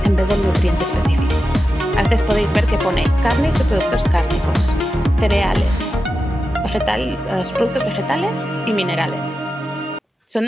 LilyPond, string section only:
\new Staff \with { instrumentName = "String section" } { \clef bass \time 4/4 \key ees \minor \tempo 4 = 120 << { <des ees'>1~ | <des ees'>1~ | <des ees'>1 | <des ees'>1~ |
<des ees'>1 | } \\ { <ges bes>1 | <f aes>1~ | <f aes>1 | <ges bes>1~ |
<ges bes>1 | } >> }